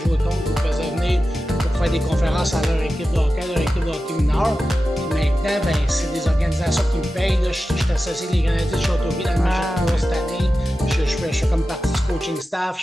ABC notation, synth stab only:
X:1
M:4/4
L:1/16
Q:"Swing 16ths" 1/4=116
K:Cdor
V:1 name="Synth stab"
z3 [B,DFA]2 [B,DFA]2 [B,DA]4 [B,DFA]3 [B,DFA] z | [A,DEG]3 [A,DEG]2 [A,DEG] z [A,DEG] z3 [A,DEG] z4 | z3 [CDFG]2 [CDFG]2 [DFG]6 [CDFc]3 | z3 [B,DFG]2 [B,DFG] z [B,DFG] z3 [B,DFG] z4 |
z3 [B,DFA]2 [B,DFA]2 [B,DFA]6 [B,DFc]3 | z3 [A,DEG]2 [A,DEG] z [A,DEG] z3 [A,DEG] z4 |]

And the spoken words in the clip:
joué contre qui me faisaient venir pour faire des conférences à leur équipe de hockey, leur équipe de hockey mineur. Puis maintenant, ben, c'est des organisations qui me payent. Là. Je, suis associé avec les Canadiens de Châteauguay dans le wow. 3 cette année. Je, je, fais, je, fais, comme partie du coaching staff.